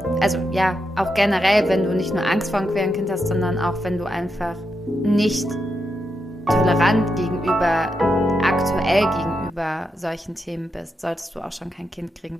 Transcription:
<<
  \new Staff \with { instrumentName = "Grand piano" } { \time 6/8 \key a \major \tempo 4. = 38 << { r2. | r2 <e'' b'' cis''' gis'''>4 | <cis'' fis'' a''>4 <e'' a'' cis'''>8 <b' e'' gis''>8 <cis'' fis'' a''>8 <e'' a'' cis'''>8 | } \\ { bis'4 e''8 bes'8 bis'8 gis'8 | a'2~ a'8 r8 | cis'''4 e'''8 b''8 cis'''8 e'''8 | } >> }
  \new Staff \with { instrumentName = "Grand piano" } { \time 6/8 \key a \major e,4. <e bis d' gis'>4. | a,,4. <e b cis' gis'>4. | <a,, e a cis' gis'>4. <fis,, fis a cis' gis'>4. | }
>>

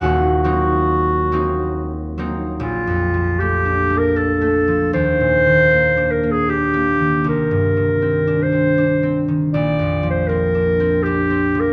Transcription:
<<
  \new Staff \with { instrumentName = "Clarinet" } { \time 3/4 \key ees \major \tempo 4 = 78 ges'2~ ges'8 r8 | f'4 g'8. bes'16 a'4 | c''4. bes'16 aes'16 g'4 | bes'4. c''4~ c''16 r16 |
d''8. c''16 bes'4 g'8. bes'16 | }
  \new Staff \with { instrumentName = "Harp" } { \time 3/4 \key ees \major <ges' c'' ges'' c'''>2. | r2. | r2. | r2. |
r2. | }
  \new Staff \with { instrumentName = "Harp" } { \time 3/4 \key ees \major <ees,, ees, c'>8 <ges bes c' ees'>4 <ges bes c' ees'>4 <ges bes c' ees'>8 | \tuplet 3/2 { bes,,8 f,8 f8 a8 d'8 a8 d'8 a8 f8 } | \tuplet 3/2 { ees,8 bes,8 ees8 bes8 d'8 bes8 d'8 bes8 ees8 } | \tuplet 3/2 { c,8 g,8 ees8 c'8 d'8 c'8 d'8 c'8 ees8 } |
\tuplet 3/2 { bes,,8 f,8 f8 c'8 d'8 c'8 d'8 c'8 f8 } | }
>>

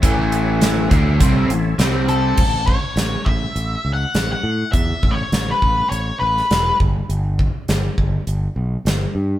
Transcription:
<<
  \new Staff \with { instrumentName = "Lead electric guitar" } { \time 4/4 \key a \mixolydian \tempo 4 = 102 r2. r8 a'8~ | a'8 cis''4 e''8~ \tuplet 3/2 { e''4 fis''8~ fis''8 fis''4 } | \tuplet 3/2 { e''4 cis''8~ cis''8 b'4 } cis''8 b'4 r8 | r1 | }
  \new Staff \with { instrumentName = "Tonewheel organ" } { \time 4/4 \key a \mixolydian <a' cis'' e''>2. <c' g' g''>4 | r1 | r1 | r1 | }
  \new Staff \with { instrumentName = "Overdriven electric guitar" } { \clef bass \time 4/4 \key a \mixolydian <a, e a>4. <d a d'>8 <c g c'>8 <a, e>8 <c g c'>4 | r1 | r1 | r1 | }
  \new Staff \with { instrumentName = "Fingered electric bass" } { \clef bass \time 4/4 \key a \mixolydian a,,4. d,8 c,8 a,,8 c,4 | a,,4 a,,8 a,,8 a,,8 cis,8 a,,8 a,8 | e,8 a,,8 a,,8 a,,8 a,,8 a,,8 e,,8 g,,8 | g,,4 g,,8 g,,8 g,,8 b,,8 g,,8 g,8 | }
  \new DrumStaff \with { instrumentName = "Drums" } \drummode { \time 4/4 <hh bd>8 hh8 <hh sn>8 <hh bd>8 <hh bd>8 hh8 <hh sn>8 hh8 | <cymc bd>8 bd8 <hh sn>8 bd8 hh4 <hh sn>4 | <hh bd>8 bd8 <hh sn>8 bd8 hh8. sn16 <hh sn>8 bd8 | hh8 bd8 <hh sn>8 bd8 hh4 <hh sn>4 | }
>>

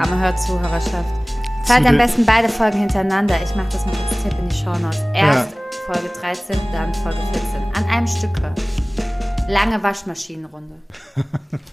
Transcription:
<<
  \new Staff \with { instrumentName = "Flute" } { \time 4/4 \key f \minor \tempo 4 = 74 a''8. a''8. a''8. r8. ges''4 | r8 aes''8. r8. ees''8. c''4 r16 | aes''8. aes''8. aes''8. r8. f''4 | }
  \new Staff \with { instrumentName = "Harpsichord" } { \time 4/4 \key f \minor <b c' a'>8. <b c' g'>2.~ <b c' g'>16 | <bes c' aes'>8. <bes c' aes'>2.~ <bes c' aes'>16 | <g aes f'>8. <g aes f'>2.~ <g aes f'>16 | }
  \new Staff \with { instrumentName = "Sub bass" } { \clef bass \time 4/4 \key f \minor a,,4. e,,4 r4. | aes,,4. aes,4 r4. | f,,4. f,4 f,,4. | }
  \new DrumStaff \with { instrumentName = "Drums" } \drummode { \time 4/4 <hh bd>8 hh8 <hh sn>8 hh8 hh16 bd16 <hho sn>16 bd16 <hh sn>16 sn16 <hh bd>16 hh16 | <hh bd>8 hh16 sn16 <hh sn>16 bd16 <hh bd>16 sn16 hh8 <hh sn>8 hh16 <hh sn>8 hh16 | <hh bd>8 hh8 <hh sn>8 hh8 hh16 bd16 <hho sn>16 bd16 <hh sn>16 sn16 <hh bd>16 hh16 | }
>>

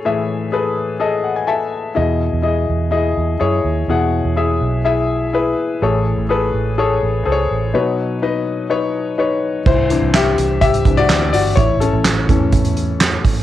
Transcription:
<<
  \new Staff \with { instrumentName = "Grand piano" } { \time 4/4 \key e \major \tempo 4 = 125 << { r2 r8 fis''16 gis''16 a''4 | r1 | r1 | r1 |
r1 | <e' c''>4 <g' e''>4 <g' e''>8. <fis' d''>8. <fis' d''>8 | <e' cis''>8 <cis' a'>2. r8 | } \\ { <gis' a' e''>4 <gis' a' b'>4 <gis' a' dis''>4 <a' e'' gis''>4 | <e' gis' dis''>4 <e' gis' dis''>4 <e' gis' dis''>4 <e' gis' cis''>4 | <e' gis' fis''>4 <e' gis' e''>4 <e' gis' e''>4 <e' gis' b'>4 | <gis' a' cis''>4 <gis' a' b'>4 <gis' a' cis''>4 <gis' a' c'' cis''>4 |
<dis' b' cis''>4 <dis' b' dis''>4 <dis' b' cis''>4 <dis' b' cis''>4 | r1 | r1 | } >> }
  \new Staff \with { instrumentName = "Grand piano" } { \clef bass \time 4/4 \key e \major <a, e>4. r2 r8 | b,4. r2 r8 | b,4. r2 r8 | <a, e>4. r2 r8 |
<b, fis>4. r2 r8 | r8 <e c' d'>8 r4. <e c' d'>8 r4 | r4. <e a cis'>2~ <e a cis'>8 | }
  \new Staff \with { instrumentName = "Fingered electric bass" } { \clef bass \time 4/4 \key e \major r1 | e,8. e,8. e,4 e,8 fis,8 dis,8 | e,8. e,8. b,,2 r8 | a,,8. a,,8. a,,4 a,,8 cis,8 a,,8 |
r1 | c,8. c,8. c,4 c,8 d,8 g,,8 | a,,8. a,,8. e,2 r8 | }
  \new DrumStaff \with { instrumentName = "Drums" } \drummode { \time 4/4 r4 r4 r4 r4 | r4 r4 r4 r4 | r4 r4 r4 r4 | r4 r4 r4 r4 |
r4 r4 r4 r4 | <cymc bd>8 hh8 <hc hh sn>8 hh8 <hh bd>16 hh16 <hh bd>8 <hc hh sn>8 hho8 | <hh bd>8 hh8 <hc hh sn>8 <hh bd>8 <hh bd>16 hh16 hh8 <hc hh sn>8 <hho bd>8 | }
>>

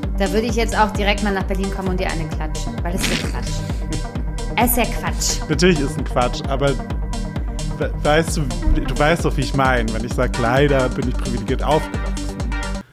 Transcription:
<<
  \new Staff \with { instrumentName = "Analog polysynth" } { \time 4/4 \key ees \lydian \tempo 4 = 131 r1 | r1 | r1 | r1 |
r1 | r2 r8 <g d' bes'>16 r8 <g d' bes'>16 r8 | r4. <g d' bes'>16 r16 <g d' bes'>16 r4 <g d' bes'>16 r8 | }
  \new Staff \with { instrumentName = "Synth arpeggio sound" } { \clef bass \time 4/4 \key ees \lydian g16 g16 d'16 g16 g16 d'16 g16 g16 d'16 g16 g16 g'16 g16 g16 g'16 g16 | ees16 bes16 ees16 ees16 bes16 ees16 ees16 bes16 ees16 ees16 bes16 ees16 ees16 bes16 ees16 ees16 | bes16 ees16 ees16 bes16 ees16 ees16 bes16 ees16 ees16 bes16 ees16 ees16 bes16 ees16 ees16 bes16 | ees16 ees16 bes16 ees16 ees16 bes16 ees16 ees16 bes16 ees16 ees16 bes16 ees16 ees16 bes16 ees16 |
ees16 bes16 ees16 ees16 bes16 ees16 ees16 bes16 ees16 ees16 f16 ees'16 ees16 c'16 ees16 cis16 | g16 g16 d'16 g16 g16 d'16 g16 g16 d'16 g16 g16 d'16 g16 g16 d'16 g16 | g16 d'16 g16 g16 d'16 g16 g16 d'16 g16 g16 d'16 g16 g16 d'16 g16 g16 | }
  \new Staff \with { instrumentName = "Synth drone" } { \clef bass \time 4/4 \key ees \lydian <g, g>1~ | <g, g>1~ | <g, g>1~ | <g, g>1~ |
<g, g>1 | <g, g>1~ | <g, g>1 | }
  \new Staff \with { instrumentName = "Sub bass" } { \clef bass \time 4/4 \key ees \lydian r16 g,,16 g,,16 r8 g,,16 g,,16 r8 g,,16 g,,16 r8 g,,16 g,,16 r16 | r16 ees,,16 ees,,16 r8 ees,,16 ees,,16 r8 ees,,16 ees,,16 r8 ees,,16 ees,,16 r16 | r16 ees,,16 ees,,16 r8 ees,,16 ees,,16 r8 ees,,16 ees,,16 r8 ees,,16 ees,,16 r16 | r16 ees,,16 ees,,16 r8 ees,,16 ees,,16 r8 ees,,16 ees,,16 r8 ees,,16 ees,,16 r16 |
r16 ees,,16 ees,,16 r8 ees,,16 ees,,16 r8 ees,,16 ees,,16 r8 ees,,16 ees,,16 r16 | r16 g,,16 g,,16 r8 g,,16 g,,16 r8 g,,16 g,,16 r8 g,,16 g,,16 r16 | r16 g,,16 g,,16 r8 g,,16 g,,16 r8 g,,16 g,,16 r8 g,,16 g,,16 r16 | }
  \new DrumStaff \with { instrumentName = "Drums" } \drummode { \time 4/4 bd8 hho8 bd8 hho8 bd8 hho8 bd8 hho8 | bd8 hho8 bd8 hho8 bd8 hho8 bd8 hho8 | bd8 hho8 bd8 hho8 bd8 hho8 bd8 hho8 | bd8 hho8 bd8 hho8 bd8 hho8 bd8 hho8 |
bd8 hho8 bd8 hho8 bd8 hho8 r8 hho8 | <hh bd>16 hh16 hho16 hh16 <hh bd>16 hh16 hho16 hh16 <hh bd>16 hh16 hho16 hh16 <hh bd>16 hh16 hho16 hh16 | <hh bd>16 hh16 hho16 hh16 <hh bd>16 hh16 hho16 hh16 <hh bd>16 hh16 hho16 hh16 <hh bd>16 hh16 hho16 hh16 | }
>>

